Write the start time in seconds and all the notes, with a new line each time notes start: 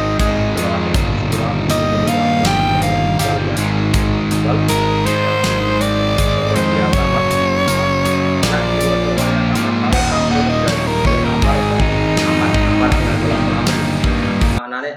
Already playing: G#1 G#2 D#3 G#3 C4 D#4 D#5
0.19 G#1 G#2 D#3 G#3 D#5, kick, closed hi-hat
0.56 F2 G#2 D#3 G#3, closed hi-hat
0.93 G1 D#2 A#2 D#3, kick, closed hi-hat
1.31 G1 D#3, closed hi-hat
1.69 G1 D#2 A#2 D#3 G3 D#5, closed hi-hat
2.06 D#2 G2 A#2 D#3 D#4 F5, closed hi-hat
2.44 G1 D#2 A#2 D#3 G3 G5, snare, closed hi-hat
2.82 A#3 F5, closed hi-hat
3.19 G1 D#2 A#2 D#3 G3 F5, closed hi-hat
3.57 G#1 G#2 D#3 G#3, closed hi-hat
3.94 G#1 G#2 D#3 G#3, kick, closed hi-hat
4.31 G#1 D#3, closed hi-hat
4.68 G#1 G#2 D#3 G#3 A#4, closed hi-hat
5.06 G#2 D#3 G#3 D#4 C5, closed hi-hat
5.43 G#1 G#2 D#3 G#3, snare, closed hi-hat
5.81 C4 D5, closed hi-hat
6.18 G#1 G#2 D#3 G#3, kick, closed hi-hat
6.55 F2 G#2 D#3 G#3 C5, closed hi-hat
6.92 F#1 F#2 C#3 F#3 C#5, kick, closed hi-hat
7.30 F#1 F#3, closed hi-hat
7.67 F#1 F#2 C#3 F#3 A#3, closed hi-hat
8.05 F#2 C#3 F#3 D#4, closed hi-hat
8.42 A#1 A#2 F3 A#3 D5, snare, closed hi-hat
8.79 D4, closed hi-hat
9.17 A#1 A#2 F3 A#3, closed hi-hat
9.54 G#2 A#2 F3 A#3, closed hi-hat
9.90 D#1 D#2 A#2 D#3 G3 A#3 D#4, kick, crash
9.94 F#5
10.10 D#3 G3 A#3 D#4 D#5
10.28 D#2 A#2 D#3 G3 A#3 D#4 F#5
10.48 D#3 G3 A#3 D#4 D#5
10.66 D#1 D#2 A#2 D#3 G3 A#3 D#4 C#5, snare, open hi-hat
10.87 A#4
11.04 D#2 A#2 D#3 G3 A#3 D#4 C#5, kick
11.23 D#3 G3 A#3 D#4 A#4
11.41 G#1 G#2 D#3 G#3 C4 D#4 G#4, kick, open hi-hat
11.60 G#3 C4 D#4
11.78 G#1 G#2 D#3 G#3 C4 D#4, kick
11.97 G#3 C4 D#4
12.16 F2 G#2 D#3 G#3 C4 D#4, snare, open hi-hat
12.53 G#1 G#2 D#3 G#3 C4 D#4, kick
12.91 G1 D#2 A#2 D#3 G3 A#3 D#4, kick, open hi-hat
13.09 D#3 G3 A#3 D#4
13.29 G1 D#2 A#2 D#3 G3 A#3 D#4
13.48 D#3 G3 A#3 D#4
13.66 G1 D#2 A#2 D#3 G3 A#3 D#4, snare, open hi-hat
14.03 D#2 G2 A#2 D#3 G3 A#3 D#4, kick
14.22 D#3 G3 A#3 D#4
14.41 G1 D#2 A#2 D#3, kick, open hi-hat